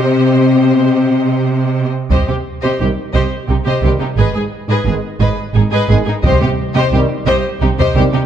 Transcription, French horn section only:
X:1
M:6/8
L:1/16
Q:3/8=58
K:Cm
V:1 name="French horn section"
C8- C2 z2 | z4 [CE] z4 z [CE] z | z4 [_CE] z4 z [CE] z | z4 [CE] z4 z [CE] z |]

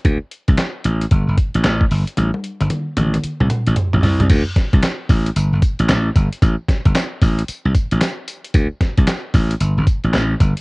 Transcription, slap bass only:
X:1
M:4/4
L:1/16
Q:"Swing 16ths" 1/4=113
K:Ddor
V:1 name="Slap bass" clef=bass
D,, z2 C,, z2 A,,,2 G,,, G,,, z A,,, A,,,2 G,,, z | A,,, z2 G,,, z2 A,,,2 z C,, z A,,, z A,,, C,, C,, | D,, z2 C,, z2 A,,,2 G,,, G,,, z A,,, A,,,2 G,,, z | A,,, z2 G,,, z2 A,,,2 z C,, z A,,, z4 |
D,, z2 C,, z2 A,,,2 G,,, G,,, z A,,, A,,,2 G,,, z |]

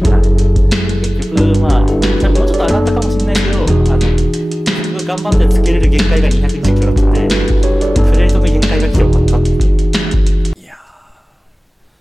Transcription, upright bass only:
X:1
M:4/4
L:1/16
Q:"Swing 16ths" 1/4=91
K:E
V:1 name="Upright bass" clef=bass
F,,,6- F,,, z =G,,,2 G,,,3 z3 | F,,,6 E,,,4 z6 | F,,,6- F,,, z =G,,,2 G,,,3 z3 | F,,,6 E,,,4 z6 |]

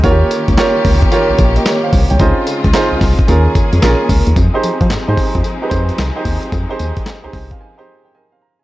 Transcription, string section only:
X:1
M:4/4
L:1/8
Q:"Swing 16ths" 1/4=111
K:Ebmix
V:1 name="String section"
[E,B,DG]8 | [D,A,CF]4 [E,B,DA]4 | [F,A,CE]8- | [F,A,CE]8 |]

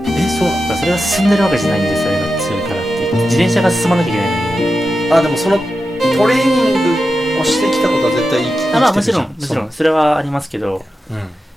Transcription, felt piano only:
X:1
M:6/8
L:1/8
Q:3/8=41
K:Eblyd
V:1 name="Felt piano" clef=bass
E,,3 [E,G,B,]3 | B,,3 [F,B,D]3 | C,3 [B,CE]3 |]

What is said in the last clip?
え、そうなの？それが進んでるわけじゃないんで、それが強いからって言って、自転車が進まなきゃいけないのに。あ、でもそのトレーニングをしてきたことは絶対生きあまあもち生きてるじゃろん、もちろん、それはありますけど、そううん。